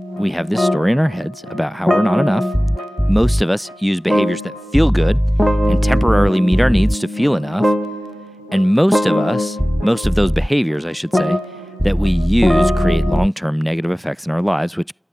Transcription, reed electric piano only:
0.00 0.49 F#3 medium
0.00 0.51 F4 medium
0.00 0.53 D#5 medium
0.54 0.75 F#3 medium
0.54 0.76 F4 medium
0.54 0.76 D#5 medium
1.87 2.50 F#3 medium
1.87 2.51 F4 medium
1.87 2.52 D#5 medium
4.08 4.28 G#3 medium
4.08 4.29 D#4 medium
4.08 4.30 C5 medium
5.39 7.55 G#3 medium
5.39 7.57 D#4 medium
5.47 7.59 C5 medium
7.60 7.81 G#3 medium
7.60 7.82 D#4 medium
7.60 7.83 C5 medium
8.92 9.56 G#3 medium
8.92 9.56 D#4 medium
8.92 9.57 C5 medium
11.13 11.34 F#3 medium
11.13 11.35 F4 medium
11.13 11.36 D#5 medium
12.43 13.27 F#3 medium
12.43 13.27 F4 medium
12.50 13.27 D#5 medium

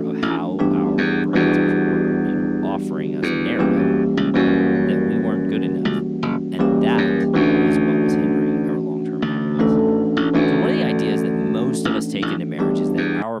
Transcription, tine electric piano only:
0.00 0.55 E3 medium
0.00 0.55 A3 medium
0.00 0.56 C#4 medium
0.00 0.56 D4 medium
0.00 0.57 F#4 medium
0.59 1.30 E3 medium
0.59 1.31 G3 medium
0.59 1.31 B3 medium
0.59 1.31 D4 medium
0.59 1.31 G4 medium
1.33 3.55 E3 medium
1.33 3.55 G3 medium
1.33 3.56 B3 medium
1.33 3.56 D4 medium
1.33 3.56 F#4 medium
3.59 4.30 E3 medium
3.59 4.31 G3 medium
3.59 4.31 A#3 medium
3.59 4.31 C#4 medium
3.59 4.31 G4 medium
4.34 6.55 E3 medium
4.34 6.56 G3 medium
4.34 6.56 A#3 medium
4.34 6.56 C#4 medium
4.34 6.57 F#4 medium
6.59 7.30 E3 medium
6.59 7.30 G3 medium
6.59 7.31 A#3 medium
6.59 7.31 C#4 medium
6.59 7.31 G4 medium
7.34 9.55 E3 medium
7.34 9.56 A3 medium
7.34 9.56 C#4 medium
7.34 9.56 D4 medium
7.34 9.57 F#4 medium
9.59 10.30 E3 medium
9.59 10.31 A3 medium
9.59 10.31 C#4 medium
9.59 10.31 D4 medium
9.59 10.31 A4 medium
10.34 12.55 E3 medium
10.34 12.55 A3 medium
10.34 12.56 C#4 medium
10.34 12.56 D4 medium
10.34 12.57 F#4 medium
12.59 13.23 E3 medium
12.59 13.23 G3 medium
12.59 13.23 B3 medium
12.59 13.23 D4 medium
12.59 13.23 G4 medium

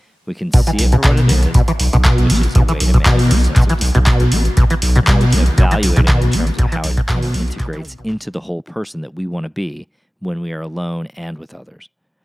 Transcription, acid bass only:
0.54 0.61 B2 medium
0.67 0.71 E3 loud
0.92 0.96 B2 medium
1.04 1.31 B2 loud
1.29 1.40 B3 medium
1.54 1.62 B2 loud
1.68 1.72 E3 loud
1.93 1.97 B2 medium
2.05 2.32 B2 medium
2.30 2.41 B3 loud
2.55 2.63 B2 medium
2.69 2.73 E3 loud
2.94 2.98 B2 loud
3.06 3.32 B2 loud
3.31 3.42 B3 loud
3.56 3.63 B2 loud
3.70 3.73 E3 loud
3.95 3.99 B2 loud
4.07 4.33 B2 loud
4.32 4.43 B3 loud
4.57 4.64 B2 medium
4.71 4.74 E3 loud
4.96 5.00 B2 loud
5.07 5.34 B2 loud
5.33 5.44 B3 loud
5.58 5.65 B2 loud
5.71 5.75 E3 medium
5.96 6.00 B2 medium
6.08 6.35 B2 loud
6.33 6.45 B3 loud
6.59 6.66 B2 loud
6.72 6.76 E3 loud
6.97 7.01 B2 loud
7.09 7.36 B2 loud
7.34 7.45 B3 medium
7.59 7.67 B2 loud
7.73 7.86 E3 loud
7.85 7.96 B2 medium
7.98 8.05 B2 medium
8.10 8.17 B2 loud
8.23 8.37 B3 medium
8.35 8.43 D3 medium
8.49 8.55 E3 medium

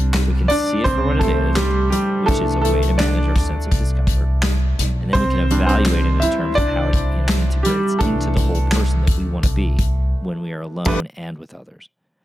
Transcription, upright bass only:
0.00 0.46 C2 medium
0.49 0.83 D2 medium
0.85 1.89 C2 medium
2.28 3.32 C2 medium
3.36 3.69 D2 medium
3.71 4.75 C2 medium
4.79 5.12 B1 medium
5.15 6.18 C2 medium
6.22 6.55 D2 medium
6.58 7.61 C2 medium
8.01 9.07 C2 medium
9.07 9.41 D2 medium
9.43 10.11 C2 medium
10.86 11.00 G1 loud

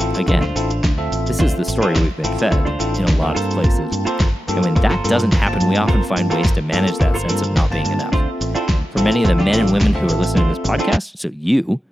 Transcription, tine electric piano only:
0.00 0.24 C4 medium
0.00 0.24 E4 medium
0.00 0.24 F4 medium
0.00 0.25 A4 medium
0.28 0.42 C4 medium
0.28 0.42 E4 medium
0.28 0.42 F4 medium
0.28 0.43 A4 medium
0.55 0.70 C4 medium
0.55 0.70 E4 medium
0.55 0.70 F4 medium
0.55 0.70 A4 medium
0.98 1.36 C4 medium
0.98 1.37 F4 medium
0.98 1.37 A4 medium
0.98 1.37 E5 medium
1.40 1.79 C4 medium
1.40 1.79 F4 medium
1.40 1.79 A4 medium
1.40 1.79 E5 medium
1.82 1.96 C4 medium
1.82 1.96 E4 medium
1.82 1.96 F4 medium
1.82 1.96 A4 medium
2.23 2.48 C4 medium
2.23 2.49 E4 medium
2.23 2.49 F4 medium
2.23 2.49 A4 medium
2.51 2.66 C4 medium
2.51 2.66 E4 medium
2.51 2.66 F4 medium
2.51 2.66 A4 medium
2.79 2.94 C4 medium
2.79 2.94 E4 medium
2.79 2.94 F4 medium
2.79 2.94 A4 medium
3.21 3.60 A#3 medium
3.21 3.61 C4 medium
3.21 3.61 F4 medium
3.21 3.61 A4 medium
3.64 4.03 A#3 medium
3.64 4.03 C4 medium
3.64 4.03 F4 medium
3.64 4.03 A5 medium
4.06 4.20 A#3 medium
4.06 4.20 C4 medium
4.06 4.20 F4 medium
4.06 4.21 A4 medium
4.48 4.73 A#3 medium
4.48 4.73 C4 medium
4.48 4.73 F4 medium
4.48 4.73 A4 medium
4.76 4.90 A#3 medium
4.76 4.91 C4 medium
4.76 4.91 F4 medium
4.76 4.91 A4 medium
5.04 5.18 A#3 medium
5.04 5.19 C4 medium
5.04 5.19 F4 medium
5.04 5.19 A4 medium
5.46 5.85 A#3 medium
5.46 5.85 C4 medium
5.46 5.85 F4 medium
5.46 5.85 A5 medium
5.87 6.27 A#3 medium
5.87 6.27 C4 medium
5.87 6.27 F4 medium
5.87 6.27 A5 medium
6.29 6.44 A#3 medium
6.29 6.44 C4 medium
6.29 6.44 F4 medium
6.29 6.45 A4 medium
6.72 6.97 A#3 medium
6.72 6.97 C4 medium
6.72 6.97 F4 medium
6.72 6.97 A4 medium
7.00 7.15 A#3 medium
7.00 7.15 C4 medium
7.00 7.15 F4 medium
7.00 7.15 A4 loud
7.28 7.43 A#3 medium
7.28 7.43 C4 medium
7.28 7.43 F4 medium
7.28 7.43 A4 medium
7.70 8.09 A#3 medium
7.70 8.10 C4 medium
7.70 8.10 F4 medium
7.70 8.10 A5 medium
8.12 8.51 C4 medium
8.12 8.52 F4 medium
8.12 8.52 A4 medium
8.12 8.52 E5 medium
8.55 8.69 C4 medium
8.55 8.69 E4 medium
8.55 8.69 F4 medium
8.55 8.69 A4 medium
8.96 9.21 C4 medium
8.96 9.22 E4 medium
8.96 9.22 F4 medium
8.96 9.22 A4 medium
9.25 9.39 C4 medium
9.25 9.39 E4 medium
9.25 9.39 F4 medium
9.25 9.40 A4 loud
9.52 9.67 C4 medium
9.52 9.67 E4 medium
9.52 9.67 F4 medium
9.52 9.67 A4 medium
9.95 10.34 C4 medium
9.95 10.34 F4 medium
9.95 10.34 A4 loud
9.95 10.34 E5 medium
10.36 10.76 C4 medium
10.36 10.76 F4 medium
10.36 10.76 A4 medium
10.36 10.76 E5 medium
10.79 10.93 C4 medium
10.79 10.93 E4 medium
10.79 10.93 F4 medium
10.79 10.94 A4 medium

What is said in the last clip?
again, this is the story we've been fed in a lot of places. And when that doesn't happen, we often find ways to manage that sense of not being enough. For many of the men and women who are listening to this podcast, so you,